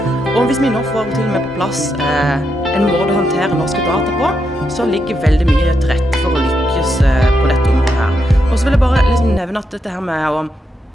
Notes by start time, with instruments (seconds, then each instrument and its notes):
Already playing: analog synth pad C2 C3 E4 B4, synth texture C4 B4 E5, synth pluck E4
0.05 synth pluck C3
0.26 clean electric guitar G4
0.48 synth pluck C3
1.13 synth pluck C3
1.35 synth pluck E4
1.78 analog synth pad D2 D3 C4 F4, synth pluck D3, synth texture D4 C5 F5
2.00 clean electric guitar B4
2.22 synth pluck D3
2.65 clean electric guitar A4
2.87 synth pluck D3, clean electric guitar G4
3.09 synth pluck F4
3.52 synth pluck D3
3.74 clean electric guitar F4
3.96 synth pluck D3
4.61 synth pluck D3
4.83 synth pluck F4
5.26 808-style bass C2, analog synth pad C3 G3 E4 B4, synth texture C4 B4 E5, kick
5.48 808-style bass C2, clean electric guitar C5, kick
6.13 clean electric guitar B4, finger snap
6.35 clean electric guitar A4
7.00 808-style bass C2, kick
7.22 808-style bass C2, clean electric guitar G4, kick
7.66 808-style bass C2
7.87 finger snap
7.98 808-style bass E2
8.14 808-style bass C2
8.31 808-style bass C2, kick
8.63 808-style bass B1
8.74 808-style bass D2, analog synth pad D3 A3 C4 F4, synth texture D4 C5 F5, kick
8.96 808-style bass D2, clean electric guitar B4, kick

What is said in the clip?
Og hvis vi nå får til og med på plass eh, en måte å håndtere norske data på, så ligger veldig mye til rette for å lykkes eh, på dette området her. Og så vil jeg bare liksom nevne at dette her med å